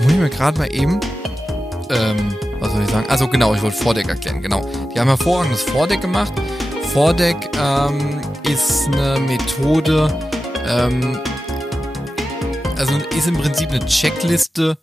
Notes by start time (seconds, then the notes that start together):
Already playing: C#4 F#4 G#4
0.09 F#1, snare, closed hi-hat
0.32 F#1, closed hi-hat
0.44 closed hi-hat
0.56 F#1, kick, closed hi-hat
0.79 F#1 C#4 F#4 A#4, kick, closed hi-hat
0.90 closed hi-hat
1.02 F#1, snare, closed hi-hat
1.25 F#2 D#5, kick, closed hi-hat
1.37 closed hi-hat
1.49 F1 D#4 F4 G#4, kick, closed hi-hat
1.72 F2, closed hi-hat
1.84 closed hi-hat
1.95 F1 C5, snare, closed hi-hat
2.18 F1 G#4, closed hi-hat
2.30 closed hi-hat
2.42 kick, closed hi-hat
2.53 F1
2.65 F1 D#4 F4 G#4 A#4, kick, closed hi-hat
2.77 closed hi-hat
2.88 F1, snare, closed hi-hat
3.11 C2 F#4, closed hi-hat
3.23 closed hi-hat
3.34 C#2 C#4 F4 G#4, kick, closed hi-hat
3.58 C#3, closed hi-hat
3.70 closed hi-hat
3.81 C#2, snare, closed hi-hat
4.04 C#2, kick, closed hi-hat
4.16 closed hi-hat
4.28 C#2, kick, closed hi-hat
4.51 C#2 C#4 F4 G#4, kick, closed hi-hat
4.63 closed hi-hat
4.74 C#2, closed hi-hat, high tom
4.97 C#3, closed hi-hat, mid tom
5.09 closed hi-hat, floor tom
5.20 G#1 D#3 C4 D#4 G#4, kick, closed hi-hat, crash
5.32 C4, closed hi-hat
5.44 G#2 G#4 C5, closed hi-hat
5.55 D#5, closed hi-hat
5.67 G#1 C5 C6, snare, closed hi-hat
5.79 G#6, closed hi-hat
5.90 G#1 C4 D#4 G#4 A#4, closed hi-hat
6.02 D#5, closed hi-hat
6.14 G#4, kick, closed hi-hat
6.25 G#1 C4, closed hi-hat
6.37 G#1 D#3 G4, kick, closed hi-hat
6.49 C4, closed hi-hat
6.60 G#1 G#4, snare, closed hi-hat
6.72 C4 D#4 G#4 D#5, closed hi-hat
6.76 A#4
6.83 G1 G#4, closed hi-hat
6.95 G#6, closed hi-hat
7.07 G#1 D#3 C4 D#4 G#4, kick, closed hi-hat
7.18 C4, closed hi-hat
7.30 G#2 G#4, closed hi-hat
7.41 D#5, closed hi-hat
7.53 G#1 C6, snare, closed hi-hat
7.65 G#6, closed hi-hat
7.76 G#1 C4 D#4 G#4, closed hi-hat
7.88 D#5, closed hi-hat
8.00 G#1 G#4, closed hi-hat
8.11 C4, closed hi-hat
8.23 G#1 D#3, closed hi-hat
8.35 C4, closed hi-hat
8.46 G#1 G#4 A#4, snare, closed hi-hat
8.58 C4 D#4 G#4 D#5, closed hi-hat
8.69 A#1 C#4 F4 A#4, kick, closed hi-hat
8.81 A#6, closed hi-hat
8.93 F3 C5, kick, closed hi-hat
9.04 C#4, closed hi-hat
9.16 A#2 A#4, closed hi-hat
9.28 F5, closed hi-hat
9.39 A#1 C#6, snare, closed hi-hat
9.51 A#6, closed hi-hat
9.62 A#1 C#4 F4 A#4, closed hi-hat
9.74 F5, closed hi-hat
9.85 A#4 D#5, kick, closed hi-hat
9.97 A#1 C#4, closed hi-hat
10.09 A#1 F3, kick, closed hi-hat
10.21 C#4, closed hi-hat
10.32 A#1 A#4, snare, closed hi-hat
10.44 C#4 F4 C#5 F5, closed hi-hat
10.55 C#2 C#4 F4 G#4 C#5, closed hi-hat
10.67 G#6, closed hi-hat
10.78 C#2 F3 A#4, kick, closed hi-hat
10.91 C#4, closed hi-hat
11.02 C#3 G#4, closed hi-hat
11.14 F5, closed hi-hat
11.25 C#2 G#4 C#6, snare, closed hi-hat
11.37 G#6, closed hi-hat
11.48 C#2 C#4 F4 G#4, closed hi-hat
11.60 F5, closed hi-hat
11.72 C#2 G#4, kick, closed hi-hat
11.83 C#4, closed hi-hat
11.95 C#2 F3, closed hi-hat
12.07 C#4, closed hi-hat
12.18 C#2 G#4 A#4, snare, closed hi-hat
12.30 C#4 F4 G#4 F5, closed hi-hat
12.41 C#3, kick, closed hi-hat
12.53 G#6, closed hi-hat
12.65 G#1 D#3 C4 D#4 G#4 C5, kick, closed hi-hat
12.77 C4, closed hi-hat
12.88 G#2 G#4 A#4, closed hi-hat
13.00 D#5, closed hi-hat
13.11 G#1 C6, snare, closed hi-hat
13.23 G#6, closed hi-hat
13.34 G#1 C4 D#4 G#4, closed hi-hat
13.46 D#5, closed hi-hat
13.58 G#4 D#5, kick, closed hi-hat
13.69 G#1 C4, closed hi-hat
13.81 G#1 D#3, kick, closed hi-hat
13.93 C4, closed hi-hat
14.04 G#1 G#4 C5, snare, closed hi-hat
14.16 C4 D#4 A#4 D#5, closed hi-hat
14.28 G1, closed hi-hat
14.39 G#6, closed hi-hat